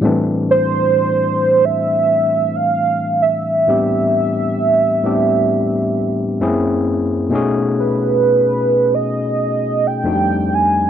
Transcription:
X:1
M:4/4
L:1/16
Q:"Swing 16ths" 1/4=66
K:Am
V:1 name="Soft synth lead"
z2 c4- c e4 f3 e2- | e12- e2 z2 | z2 B4- B ^d4 g3 ^g2 |]
V:2 name="Tine electric piano"
[A,,E,G,A,CD]16 | [A,,G,B,CDG]6 [A,,G,B,CDG]6 [^F,,^G,^A,C^CE^G]4 | [B,,A,^C^D^F^G]12 [=F,,=G,A,=C=D_E^F]4 |]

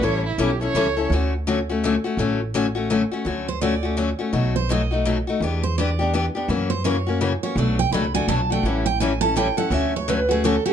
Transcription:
X:1
M:3/4
L:1/16
Q:"Swing" 1/4=167
K:D
V:1 name="Steel-string acoustic guitar"
z12 | z12 | z12 | z2 =c2 d4 z4 |
z2 =c2 ^d4 z4 | z2 =c2 d4 z4 | z2 =c2 ^c4 z2 c2 | d2 g2 b2 ^g2 a2 =g2 |
f2 g2 ^g2 a2 =g2 f2 | e2 c2 B2 ^G2 A2 =G2 |]
V:2 name="Violin"
c2 E2 G2 c6 | z12 | z12 | z12 |
z12 | z12 | z12 | z12 |
z12 | z12 |]
V:3 name="Steel-string acoustic guitar"
[E,G,CEA]2 z2 [E,G,CEA] z [CEA]2 [E,G,CEA] z [CEA]2 | [D,F,A,CF]2 z2 [D,F,A,CF] z [A,CF]2 [D,F,A,CF] z [A,CF]2 | [D,F,A,CF]2 z2 [D,F,A,CF] z [A,CF]2 [D,F,A,CF] z [A,CF]2 | [D,F,A,CF]2 z2 [D,F,A,CF] z [A,CF]2 [D,F,A,CF] z [A,CF]2 |
[B,,F,A,^DF]2 z2 [B,,F,A,DF] z [A,DF]2 [B,,F,A,DF] z [A,DF]2 | [E,B,DG]2 z2 [E,B,DG] z [B,DG]2 [E,B,DG] z [B,DG]2 | [C,E,^A,CF]2 z2 [C,E,A,CF] z [A,CF]2 [C,E,A,CF] z [A,CF]2 | [B,,F,A,DF]2 z2 [B,,F,A,DF] z [A,DF]2 [B,,F,A,DF] z [A,DF]2 |
[E,G,CEA]2 z2 [E,G,CEA] z [CEA]2 [E,G,CEA] z [CEA]2 | [D,F,A,CF]2 z2 [D,F,A,CF] z [A,CF]2 [D,F,A,CF] z [A,CF]2 |]
V:4 name="Upright bass" clef=bass
A,,,4 B,,,4 C,,4 | D,,12 | A,,,12 | D,,12 |
B,,,12 | E,,12 | F,,12 | B,,,4 C,,4 B,,,4 |
A,,,12 | D,,12 |]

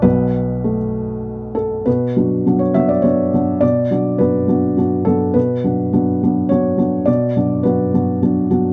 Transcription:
X:1
M:3/4
L:1/16
Q:1/4=103
K:Bm
V:1 name="Felt piano"
B8- B2 A2 | B4- B c e d c4 | d4 B4 z2 A2 | B8 c4 |
d4 B4 z4 |]
V:2 name="Felt piano"
[B,,,B,,F,]4 A,8 | B,,2 [F,B,D]2 [F,B,D]2 [F,B,D]2 [F,B,D]2 [F,B,D]2 | B,,2 [F,B,D]2 [F,B,D]2 [F,B,D]2 [F,B,D]2 [F,B,D]2 | B,,2 [F,B,D]2 [F,B,D]2 [F,B,D]2 [F,B,D]2 [F,B,D]2 |
B,,2 [F,B,D]2 [F,B,D]2 [F,B,D]2 [F,B,D]2 [F,B,D]2 |]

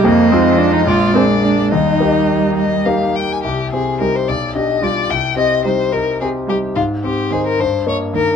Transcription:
X:1
M:6/8
L:1/16
Q:3/8=72
K:Eb
V:1 name="Violin"
e6 d6 | e6 e2 f2 g a | [K:Cm] G2 A2 B c d2 e2 d2 | g2 e2 c2 B2 A2 G2 |
F2 G2 A B c2 _d2 B2 |]
V:2 name="Grand piano"
F,,2 [A,EF]4 B,,,2 [B,DA]4 | E,,2 [B,EG]6 [B,EG]4 | [K:Cm] C,,2 [CG]2 [EG]2 =B,,,2 [DG]2 [FG]2 | C,,2 [CG]2 [EG]2 [EG]2 [CG]2 [EG]2 |
A,,2 [Cc]2 [Ec]2 G,,2 [B,e]2 [Ee]2 |]
V:3 name="Viola"
B,2 C2 D E F2 C2 D2 | E8- E2 z2 | [K:Cm] z4 E2 z4 F2 | z4 E2 z4 E2 |
z4 C2 z4 B,2 |]
V:4 name="Cello" clef=bass
F,6 A,6 | G,8- G,2 z2 | [K:Cm] z4 G,2 z4 G,2 | z4 G,2 z4 G,2 |
z4 E,2 z4 E,2 |]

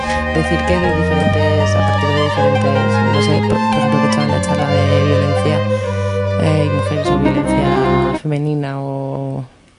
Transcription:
X:1
M:3/4
L:1/16
Q:1/4=155
K:Cm
V:1 name="Violin"
a2 g f g2 a b a3 g- | g2 b2 b2 a2 b2 c' b | a2 g f g2 a b c'2 a b | =a2 g ^f a2 =b c' a2 a f |
f2 e d e2 f g e2 c2 | d8 z4 | c2 c2 c2 c2 c2 c2 |]
V:2 name="Viola"
e12- | e4 d8 | c4 B4 A4 | c4 d4 c4- |
c12 | =B8- B2 z2 | D4 C8 |]
V:3 name="Violin"
c4 c4 B4 | e8 d4 | c8 A4 | c8 d4 |
d8 c4 | =B4 d2 c B c2 d e | F2 E D E2 F G F3 E |]
V:4 name="Cello" clef=bass
E,,8 F,,4 | G,,12 | A,,12 | =A,,8 ^F,,4 |
G,,8 A,,4 | G,,8- G,,2 z2 | C,,4 C,,4 C,,4 |]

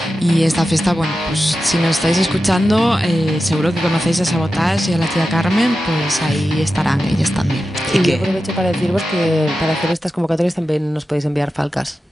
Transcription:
X:1
M:4/4
L:1/8
Q:1/4=121
K:none
V:1 name="Distorted electric guitar" clef=bass
[C,,G,,] [C,,G,,] [C,,G,,] [C,,G,,] [_A,,_E,_A,] [A,,E,] [_D,,A,,_D,] [D,,A,,D,] | [C,,G,,C,] [C,,G,,] [C,,G,,] [C,,G,,] [C,,G,,] [C,,G,,] [C,,G,,] [C,,G,,C,] | [C,,G,,] [C,,G,,] [C,,G,,] [C,,G,,] [_D,,_A,,_D,] [D,,A,,] [E,,B,,E,] [E,,B,,E,] | [C,,G,,C,] [C,,G,,] [C,,G,,] [C,,G,,] [C,,G,,] [C,,G,,] [C,,G,,] [C,,G,,C,] |
[C,,G,,] [C,,G,,] [C,,G,,] [C,,G,,] [_A,,_E,_A,] [A,,E,] [_D,,A,,_D,] [D,,A,,D,] |]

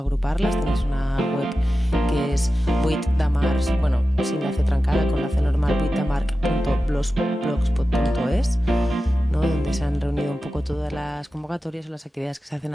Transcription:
X:1
M:4/4
L:1/16
Q:"Swing 16ths" 1/4=80
K:Cmix
V:1 name="Upright piano"
z2 [CFA] z3 [CFA] z3 [DFB] z3 [DFB] [FB] | z2 [EGc] z3 [EGc] z3 [EGc] z3 [EGc] [Gc] | z2 [FAc] z3 [FAc] z3 [FBd] z3 [FBd] [Bd] | z2 [EGc] z3 [EGc] z3 [EGc] z3 [EGc] [Gc] |]
V:2 name="Clean electric guitar"
z2 [F,A,CF] [F,A,CF] z2 [F,A,CF] [F,A,CF] z2 [F,B,DF] [F,B,DF] z2 [F,B,DF] [F,B,DF] | z2 [G,CEG] [G,CEG] z2 [G,CEG] [G,CEG] z2 [G,CEG] [G,CEG] z2 [G,CEG] [G,CEG] | z2 [F,A,CF] [F,A,CF] z2 [F,A,CF] [F,A,CF] z2 [F,B,DF] [F,B,DF] z2 [F,B,DF] [F,B,DF] | z2 [G,CEG] [G,CEG] z2 [G,CEG] [G,CEG] z2 [G,CEG] [G,CEG] z2 [G,CEG] [G,CEG] |]
V:3 name="Sub bass" clef=bass
F,,,3 A,,, F,,,2 z2 B,,,2 A,,, z B,,,2 B,,, z | C,,3 B,,, C,,2 z2 C,,2 B,,, z C,,2 G,,, z | F,,,3 A,,, F,,,2 z2 B,,,2 A,,, z B,,,2 B,,, z | C,,3 B,,, C,,2 z2 C,,2 B,,, z C,,2 B,,, z |]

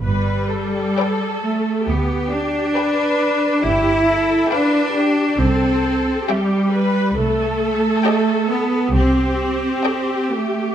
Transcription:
X:1
M:4/4
L:1/8
Q:1/4=67
K:G
V:1 name="Violin section"
z2 g2 z2 g2 | z2 g2 z2 g2 | z2 g2 z2 g2 |]
V:2 name="Violin section"
z2 [Bd]2 z2 [Bd]2 | z2 [B=f]2 z2 [Ge]2 | z2 [G_e]2 z2 [Ae]2 |]
V:3 name="Viola section"
B A3 G2 B2 | G A B G A2 G B | A4 G4 |]
V:4 name="Cello section"
G,3 A, B, D3 | E2 D2 C2 G,2 | A,3 B, C3 A, |]
V:5 name="Double bass section" clef=bass
G,,,2 z2 D,,2 z2 | G,,,2 z2 C,,2 z2 | C,,2 z2 C,,2 z2 |]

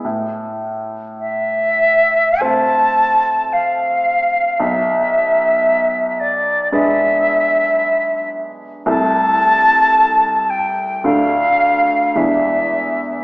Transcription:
X:1
M:4/4
L:1/8
Q:1/4=55
K:Am
V:1 name="Flute"
z2 e2 a2 f2 | e3 d e3 z | a3 g f2 e2 |]
V:2 name="Grand piano"
A,,4 [A,Cc]4 | B,,,4 [^G,DB]4 | [C,,A,EA]4 [D,,A,DA]2 [E,,^G,DE]2 |]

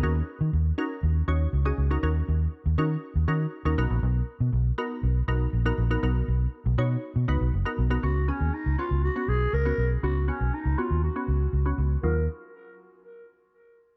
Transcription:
X:1
M:4/4
L:1/16
Q:1/4=120
K:Ebm
V:1 name="Clarinet"
z16 | z16 | z16 | z16 |
G2 D2 E2 F2 G2 A2 B3 z | G2 D2 E2 F2 G6 z2 | B2 z12 z2 |]
V:2 name="Synth pluck"
[DEGB]4- [DEGB] z [DEGB]3 z [DEGd]2 z [DEGA]2 [DEGB] | [DEGB]4- [DEGB] z [DEGB]3 z [DEGB]2 z [DEGB] [=B,^D^F^A]2- | [=B,^D^F^A]4 z2 [B,DFA]3 z [B,DFA]2 z [B,DFA]2 [B,DFA] | [=B,^D^F^A]4- [B,DFA] z [B,DF_d]3 z [B,^DF=B]2 z [B,DFA]2 [B,DFA] |
[CDG]2 [CDA]3 z [CDG]2 z [CDG]3 z [CDG]2 z | [CDG]2 [CDG]3 z [CDG]2 z [CDG]3 z [CDG]2 z | [G,EF]2 z12 z2 |]
V:3 name="Fingered electric bass" clef=bass
E,,2 z E, E,,2 z2 E,,2 E,,2 D,,2 D,,2 | E,,2 E,,2 z E,, E,2 z E,, E,2 z E,, =B,,, ^A,,, | =B,,,2 z =B,, B,,,2 z2 B,,,2 B,,,2 ^A,,,2 A,,,2 | =B,,,2 B,,,2 z B,,, =B,,2 z B,, D,, B,,, ^F,,, z B,,,2 |
D,,3 E,, z D,, z D,,2 z C,,2 D,,2 C,,2 | D,,3 C,, z D,, z E,,2 z D,,2 D,,2 D,,2 | E,,2 z12 z2 |]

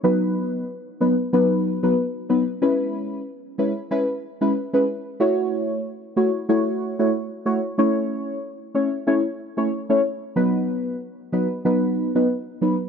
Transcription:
X:1
M:4/4
L:1/16
Q:"Swing 16ths" 1/4=93
K:E
V:1 name="Synth stab"
[F,B,DB]4 z2 [F,B,DB] z [F,B,DB]3 [F,B,DB] z2 [F,B,DB] z | [G,CEB]4 z2 [G,CEB] z [G,CEB] z2 [G,CEB] z [G,CEB] z2 | [A,EFc]4 z2 [A,EFc] z [A,EFc]3 [A,EFc] z2 [A,EFc] z | [A,CEc]4 z2 [A,CEc] z [A,CEc] z2 [A,CEc] z [A,CEc] z2 |
[F,B,DB]4 z2 [F,B,DB] z [F,B,DB]3 [F,B,DB] z2 [F,B,DB] z |]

